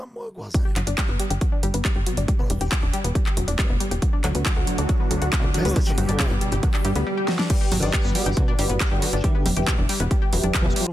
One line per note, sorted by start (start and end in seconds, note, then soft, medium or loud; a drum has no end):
0.54 0.57 G3 medium
0.54 kick loud
0.54 closed hi-hat medium
0.65 0.73 G4 medium
0.76 0.84 G1 medium
0.76 0.81 F#3 medium
0.76 clap soft
0.76 closed hi-hat medium
0.87 0.95 G1 medium
0.87 0.94 D4 medium
0.87 closed hi-hat medium
0.98 1.01 G3 loud
0.98 kick loud
0.98 clap loud
0.98 closed hi-hat medium
1.09 1.17 G1 medium
1.09 1.12 B3 medium
1.20 1.23 G3 medium
1.20 closed hi-hat medium
1.30 1.39 G1 medium
1.30 1.38 G4 medium
1.30 closed hi-hat medium
1.41 1.46 F#3 medium
1.41 kick loud
1.41 closed hi-hat medium
1.52 1.60 D4 medium
1.63 1.71 G1 medium
1.63 1.66 G3 medium
1.63 closed hi-hat medium
1.74 1.82 G1 medium
1.74 1.77 B3 medium
1.74 closed hi-hat medium
1.85 1.88 G3 medium
1.85 kick loud
1.85 clap loud
1.85 closed hi-hat medium
1.96 2.04 G1 medium
1.96 2.03 G4 medium
2.06 2.12 F#3 medium
2.06 closed hi-hat medium
2.17 2.26 G1 medium
2.17 2.25 D4 medium
2.17 closed hi-hat medium
2.28 2.31 G3 loud
2.28 kick loud
2.28 closed hi-hat medium
2.39 2.42 B3 medium
2.50 2.58 E1 medium
2.50 2.53 G3 medium
2.50 closed hi-hat medium
2.61 2.69 E1 medium
2.61 2.68 G4 medium
2.61 closed hi-hat medium
2.72 2.77 F#3 medium
2.72 kick loud
2.72 clap loud
2.72 closed hi-hat medium
2.82 2.91 E1 medium
2.82 2.90 D4 medium
2.93 2.96 G3 medium
2.93 closed hi-hat medium
3.04 3.13 E1 medium
3.04 3.07 B3 medium
3.04 closed hi-hat medium
3.15 3.18 G3 medium
3.15 kick loud
3.15 closed hi-hat medium
3.26 3.34 G4 medium
3.26 clap soft
3.37 3.45 E1 medium
3.37 3.42 F#3 medium
3.37 closed hi-hat medium
3.48 3.56 E1 medium
3.48 3.55 D4 medium
3.48 closed hi-hat medium
3.59 3.62 G3 loud
3.59 kick loud
3.59 clap loud
3.59 closed hi-hat medium
3.70 3.78 E1 medium
3.70 3.73 B3 medium
3.80 3.83 G3 medium
3.80 closed hi-hat medium
3.91 4.00 E1 medium
3.91 3.99 G4 medium
3.91 closed hi-hat medium
4.02 5.74 A2 medium
4.02 7.03 D3 medium
4.02 4.07 F#3 medium
4.02 5.74 F#3 medium
4.02 7.03 D4 medium
4.02 5.74 F#4 medium
4.02 kick loud
4.02 closed hi-hat medium
4.13 4.21 D4 medium
4.24 4.32 D2 medium
4.24 4.27 F#3 loud
4.24 clap soft
4.24 closed hi-hat medium
4.35 4.43 D2 medium
4.35 4.38 B3 medium
4.35 closed hi-hat medium
4.46 4.49 F#3 medium
4.46 kick loud
4.46 clap loud
4.46 closed hi-hat medium
4.57 4.65 D2 medium
4.57 4.64 F#4 medium
4.67 4.72 F#3 medium
4.67 closed hi-hat medium
4.78 4.87 D2 medium
4.78 4.86 D4 medium
4.78 closed hi-hat medium
4.89 4.92 F#3 loud
4.89 kick loud
4.89 closed hi-hat medium
5.00 5.03 B3 medium
5.11 5.19 D2 medium
5.11 5.14 F#3 medium
5.11 closed hi-hat medium
5.22 5.30 D2 medium
5.22 5.29 F#4 medium
5.22 closed hi-hat medium
5.33 5.38 F#3 medium
5.33 kick loud
5.33 clap loud
5.33 closed hi-hat medium
5.43 5.52 D2 medium
5.43 5.51 D4 medium
5.54 5.57 F#3 loud
5.54 closed hi-hat medium
5.65 5.74 D2 medium
5.65 5.68 B3 medium
5.65 closed hi-hat medium
5.76 7.05 B2 medium
5.76 7.05 G3 medium
5.76 5.79 G3 medium
5.76 7.05 G4 medium
5.76 kick loud
5.76 closed hi-hat medium
5.87 5.95 G4 medium
5.98 6.06 G1 medium
5.98 6.03 F#3 medium
5.98 closed hi-hat medium
6.09 6.17 G1 medium
6.09 6.16 D4 medium
6.09 closed hi-hat medium
6.20 6.23 G3 loud
6.20 kick loud
6.20 clap loud
6.20 closed hi-hat medium
6.30 6.39 G1 medium
6.30 6.34 B3 medium
6.41 6.44 G3 medium
6.41 closed hi-hat medium
6.52 6.60 G1 medium
6.52 6.60 G4 medium
6.52 closed hi-hat medium
6.63 6.68 F#3 medium
6.63 kick loud
6.63 closed hi-hat medium
6.63 swell medium
6.74 6.82 D4 medium
6.74 clap soft
6.85 6.93 G2 medium
6.85 6.88 G3 loud
6.85 closed hi-hat medium
6.96 7.04 D2 medium
6.96 6.99 B3 medium
6.96 closed hi-hat medium
7.07 7.10 G3 medium
7.17 7.25 G4 medium
7.28 7.33 F#3 medium
7.28 snare medium
7.39 7.47 D4 medium
7.39 snare medium
7.50 7.53 G3 medium
7.50 7.72 G4 medium
7.50 7.72 B4 medium
7.50 7.72 D5 medium
7.50 7.72 G5 loud
7.50 kick loud
7.50 closed hi-hat medium
7.50 crash medium
7.61 7.68 G4 medium
7.72 7.80 G1 medium
7.72 7.77 F#3 medium
7.72 open hi-hat loud
7.72 high conga medium
7.83 7.91 G1 medium
7.83 7.90 D4 medium
7.83 8.05 G4 medium
7.83 8.05 B4 medium
7.83 8.05 D5 medium
7.83 8.05 G5 medium
7.83 closed hi-hat medium
7.93 7.97 G3 loud
7.93 kick loud
7.93 clap loud
7.93 closed hi-hat medium
8.04 8.13 G1 medium
8.04 8.07 B3 medium
8.15 8.18 G3 medium
8.15 8.45 F#4 medium
8.15 8.45 B4 medium
8.15 8.45 D5 medium
8.15 8.45 F#5 medium
8.15 open hi-hat loud
8.26 8.34 G1 medium
8.26 8.34 G4 medium
8.26 closed hi-hat medium
8.37 8.42 F#3 medium
8.37 kick loud
8.37 closed hi-hat medium
8.48 8.55 D4 medium
8.59 8.67 G1 medium
8.59 8.62 G3 loud
8.59 8.81 F#4 medium
8.59 8.81 B4 medium
8.59 8.81 D5 medium
8.59 8.81 F#5 medium
8.59 open hi-hat loud
8.69 8.78 G1 medium
8.69 8.73 B3 medium
8.69 closed hi-hat medium
8.80 8.84 G3 medium
8.80 kick loud
8.80 clap loud
8.80 closed hi-hat medium
8.91 9.00 G1 medium
8.91 9.13 F#4 medium
8.91 8.99 G4 medium
8.91 9.13 B4 medium
8.91 9.13 D5 medium
8.91 9.13 F#5 medium
9.02 9.07 F#3 medium
9.02 open hi-hat loud
9.13 9.21 G1 medium
9.13 9.21 D4 medium
9.13 closed hi-hat medium
9.24 9.27 G3 loud
9.24 9.46 G4 medium
9.24 9.46 B4 medium
9.24 9.46 E5 medium
9.24 9.46 G5 loud
9.24 kick loud
9.24 closed hi-hat medium
9.35 9.38 B3 medium
9.46 9.54 E1 medium
9.46 9.49 G3 medium
9.46 open hi-hat loud
9.46 high conga medium
9.56 9.65 E1 medium
9.56 9.79 G4 medium
9.56 9.64 G4 medium
9.56 9.79 B4 medium
9.56 9.79 E5 medium
9.56 9.79 G5 medium
9.56 closed hi-hat medium
9.67 9.72 F#3 medium
9.67 kick loud
9.67 clap loud
9.67 closed hi-hat medium
9.78 9.87 E1 medium
9.78 9.86 D4 medium
9.89 9.92 G3 loud
9.89 open hi-hat loud
10.00 10.08 E1 medium
10.00 10.03 B3 medium
10.00 closed hi-hat medium
10.11 10.14 G3 medium
10.11 kick loud
10.11 closed hi-hat medium
10.22 10.29 G4 medium
10.33 10.41 E1 medium
10.33 10.38 F#3 medium
10.33 10.55 G4 medium
10.33 10.55 B4 medium
10.33 10.55 E5 medium
10.33 10.55 G5 medium
10.33 open hi-hat loud
10.44 10.52 E1 medium
10.44 10.51 D4 medium
10.44 closed hi-hat medium
10.44 high conga medium
10.54 10.57 G3 loud
10.54 kick loud
10.54 clap loud
10.54 closed hi-hat medium
10.65 10.74 E1 medium
10.65 10.68 B3 medium
10.65 10.87 G4 medium
10.65 10.87 B4 medium
10.65 10.87 E5 medium
10.65 10.87 G5 medium
10.76 10.79 G3 medium
10.76 open hi-hat loud